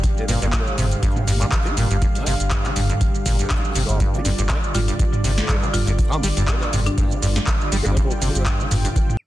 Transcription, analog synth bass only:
0.28 G1
0.42 G1
0.78 G1
1.27 G1
1.77 G1
1.90 G1
2.27 G1
2.40 G1
2.76 G1
3.26 G1
3.75 G1
3.89 G1
4.25 G1
4.38 G1
4.75 G1
5.24 G1
5.74 G1
5.87 G1
6.23 G1
6.37 G1
6.73 G1
7.22 G1
7.72 G1
7.86 G1
8.22 G1
8.35 G1
8.71 G1

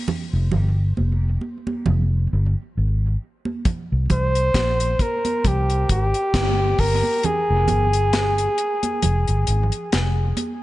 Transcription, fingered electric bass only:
0.33 F1
0.54 G1
0.98 F1
1.88 F1
2.33 G1
2.77 G#1
3.92 C2
4.11 C2
4.55 A#1
5.46 C2
5.90 G#1
6.35 G1
6.79 G1
7.50 F1
7.70 G1
9.04 F1
9.29 G1
9.48 G#1
9.93 F1

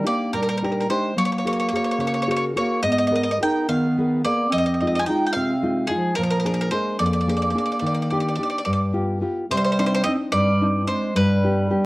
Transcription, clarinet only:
0.07 A#3
0.35 G3
0.89 G#3
1.16 A#3
2.58 A#3
2.87 B3
3.43 D#4
3.69 B3
4.25 A#3
4.50 C4
5.02 F4
5.07 D#4
5.29 D#4
5.36 C4
5.93 F3
6.16 F3
6.72 G#3
6.99 A#3
9.48 G3
10.04 C4
10.32 G3
10.89 G#3
11.16 G3

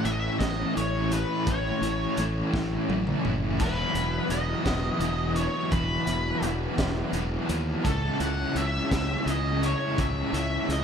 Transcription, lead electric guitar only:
0.05 E5
0.12 D#5
0.20 E5
0.40 D#5
0.77 C#5
1.13 B4
1.47 C#5
3.61 B4
4.31 D#5
5.36 C#5
5.71 B4
7.84 A4
8.21 F#5
8.57 E5
9.30 D#5
9.65 C#5
10.01 E5
10.35 E5
10.72 D#5

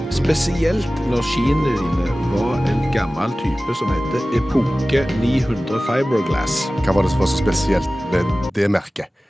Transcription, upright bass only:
0.11 F1
0.55 G#1
2.07 A#1
2.53 F1
4.49 C2
4.96 G1
6.91 C2
7.38 G1
8.13 A#1

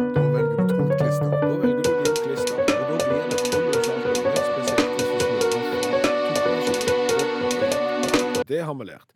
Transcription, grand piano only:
Already playing: B4
0.16 B4
0.38 A#4
0.69 B4
0.90 C#5
1.00 D5
1.32 D5
1.42 B4
1.64 B4
1.85 B4
2.05 A#4
2.37 B4
2.58 C#5
2.69 D5
2.99 D5
3.10 B4
3.31 B4
3.53 B4
3.73 A#4
4.05 B4
4.25 C#5
4.37 D5
4.67 D5
4.78 B4
4.99 B4
5.20 B4
5.41 A#4
5.72 B4
5.93 C#5
6.04 D5
6.36 D5
6.46 B4
6.67 B4
6.87 B4
7.09 A#4
7.41 B4
7.61 C#5
7.72 D5
8.04 D5
8.13 B4
8.35 B4

